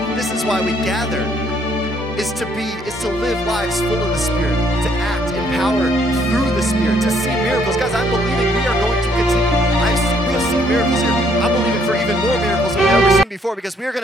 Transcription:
0.00 0.11 A1 medium
0.00 2.59 A3 soft
0.00 0.89 A4 soft
0.00 0.12 D5 soft
0.11 2.63 D2 soft
0.11 2.58 D4 soft
0.11 0.89 F#4 soft
0.11 1.93 F#4 soft
0.11 1.03 E5 medium
1.03 1.45 G4 soft
1.03 2.39 D5 soft
1.49 1.93 A4 soft
1.93 2.79 G4 medium
1.93 2.39 B4 soft
2.38 2.83 A4 soft
2.83 5.32 A#1 soft
2.83 7.86 F3 soft
2.83 4.12 F4 medium
2.83 3.04 A#4 soft
2.83 5.31 D5 soft
3.04 3.27 D5 soft
3.27 3.49 F5 soft
3.49 3.70 A#5 soft
3.70 3.91 F5 soft
3.92 4.12 D5 soft
4.12 4.52 D#4 medium
4.12 4.33 A#4 soft
4.33 4.53 D5 soft
4.52 5.35 D4 medium
4.52 4.73 F5 soft
4.73 4.94 A#5 soft
4.94 5.15 F5 soft
5.14 5.35 D5 soft
5.35 7.91 C2 medium
5.35 6.17 C4 medium
5.35 5.54 A4 soft
5.35 7.86 D#5 soft
5.56 5.77 C5 soft
5.77 5.98 D#5 soft
5.96 6.18 F5 soft
6.17 7.08 A3 medium
6.17 6.40 D#5 soft
6.41 6.64 C5 soft
6.62 6.85 A4 soft
6.86 7.08 C5 soft
7.07 7.90 A4 medium
7.07 7.29 D#5 soft
7.28 7.49 F5 soft
7.49 7.70 D#5 soft
7.70 7.90 C5 soft
7.90 10.27 A#1 medium
7.90 12.75 F3 medium
7.90 9.08 G4 medium
7.90 8.10 A#4 soft
7.90 12.75 D5 medium
8.12 8.31 D5 medium
8.33 8.52 F5 soft
8.53 8.72 A#5 soft
8.72 8.91 F5 medium
8.93 9.12 D5 soft
9.11 9.50 F4 medium
9.11 9.31 A#4 medium
9.31 9.51 D5 medium
9.51 10.31 D4 medium
9.51 9.71 F5 medium
9.71 9.91 A#5 medium
9.92 10.12 F5 medium
10.12 10.32 D5 medium
10.31 12.75 D2 medium
10.31 11.12 C4 medium
10.31 10.51 A#4 medium
10.53 10.73 D5 medium
10.72 10.93 F5 medium
10.93 11.14 A#5 medium
11.13 11.96 A#3 medium
11.13 11.35 F5 medium
11.35 11.55 D5 medium
11.56 11.76 A#4 medium
11.75 11.96 D5 medium
11.96 12.17 F5 medium
12.15 12.37 A#5 medium
12.35 12.57 F5 medium
12.56 12.78 D5 medium
12.77 13.23 A#1 medium
12.77 12.97 A#3 medium
12.77 13.23 G4 loud
12.77 12.98 A#4 medium
12.77 12.97 C#5 medium
12.98 13.20 F#3 medium
12.98 13.19 A#4 medium
12.98 13.21 C#5 medium
13.18 13.23 A#3 medium
13.18 13.23 C#5 medium

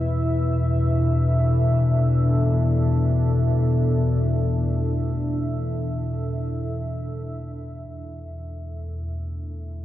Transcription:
0.00 7.88 E2 medium
0.00 7.88 B2 medium
0.00 7.89 E3 medium
0.00 0.52 E4 medium
0.00 2.46 B4 medium
0.00 9.84 E5 medium
0.26 9.84 D4 medium
0.49 9.84 A4 medium
7.89 9.84 E2 medium
7.89 9.84 B2 medium
7.89 9.84 E4 medium
9.73 9.84 B4 medium

